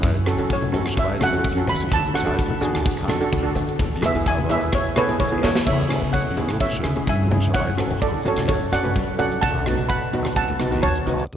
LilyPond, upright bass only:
\new Staff \with { instrumentName = "Upright bass" } { \clef bass \time 4/4 \key fis \minor \tempo 4 = 128 fis,8. fis,2 r16 fis,8 dis,8 | d,8. d,2 r16 d,8 d8 | e,8. e,2 r16 e,8 e8 | cis8. cis8 r4 r16 cis16 r16 g,4 |
fis,8. fis,8 r4 r16 fis,16 r16 fis4 | b,,8. b,,8 r4 r16 b,,16 r16 dis,4 | }